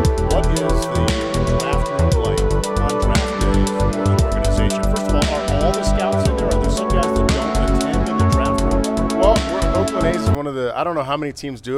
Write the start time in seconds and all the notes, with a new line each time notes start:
Already playing: E3 E4 G4 A4 B4
0.05 kick, closed hi-hat
0.18 E1, closed hi-hat
0.31 E1, closed hi-hat
0.43 E1, closed hi-hat
0.56 C#5, closed hi-hat
0.69 E1, closed hi-hat
0.82 closed hi-hat
0.95 E1, closed hi-hat
1.08 kick, snare, closed hi-hat
1.21 closed hi-hat
1.34 E1, closed hi-hat
1.47 E1, closed hi-hat
1.60 closed hi-hat
1.73 E1, closed hi-hat
1.86 closed hi-hat
1.99 E2, closed hi-hat
2.12 G3 D4 A4, kick, closed hi-hat
2.25 G1, closed hi-hat
2.38 G1, closed hi-hat
2.51 G1, closed hi-hat
2.63 D5, closed hi-hat
2.76 G1, closed hi-hat
2.89 closed hi-hat
3.02 G1, closed hi-hat
3.15 D5, kick, snare, closed hi-hat
3.28 closed hi-hat
3.41 G1, closed hi-hat
3.54 G1, closed hi-hat
3.67 closed hi-hat
3.80 G1, closed hi-hat
3.93 E5, closed hi-hat
4.06 G2, closed hi-hat
4.19 G4, kick, closed hi-hat
4.32 G1, closed hi-hat
4.45 G1, closed hi-hat
4.57 G1, closed hi-hat
4.70 E5, closed hi-hat
4.83 G1, closed hi-hat
4.96 closed hi-hat
5.09 G1, closed hi-hat
5.22 kick, snare, closed hi-hat
5.35 closed hi-hat
5.48 G1, closed hi-hat
5.61 G1, closed hi-hat
5.74 closed hi-hat
5.87 G1, closed hi-hat
6.00 closed hi-hat
6.12 G2, closed hi-hat
6.25 A3 C#4 F#4 A4 B4, kick, closed hi-hat
6.38 F#1, closed hi-hat
6.51 F#1, closed hi-hat
6.64 F#1, closed hi-hat
6.77 C#5, closed hi-hat
6.90 F#1, closed hi-hat
7.03 A3 C#4 F#4 A4, closed hi-hat
7.16 F#1, closed hi-hat
7.29 E5, kick, snare, closed hi-hat
7.42 closed hi-hat
7.55 F#1, closed hi-hat
7.68 F#1, closed hi-hat
7.81 closed hi-hat
7.93 F#1, closed hi-hat
8.06 C#5, closed hi-hat
8.20 F#2, closed hi-hat
8.32 A3 C#4 E4 F#4 A4, kick, closed hi-hat
8.45 F#1, closed hi-hat
8.58 F#1, closed hi-hat
8.71 F#1, closed hi-hat
8.84 E5, closed hi-hat
8.97 F#1, closed hi-hat
9.10 A3 C#4 F#4 A4, closed hi-hat
9.23 F#1, closed hi-hat
9.36 kick, snare, closed hi-hat
9.49 closed hi-hat
9.62 F#1, closed hi-hat
9.75 F#1, closed hi-hat
9.88 closed hi-hat
10.01 F#1, closed hi-hat
10.14 closed hi-hat
10.26 F#2, closed hi-hat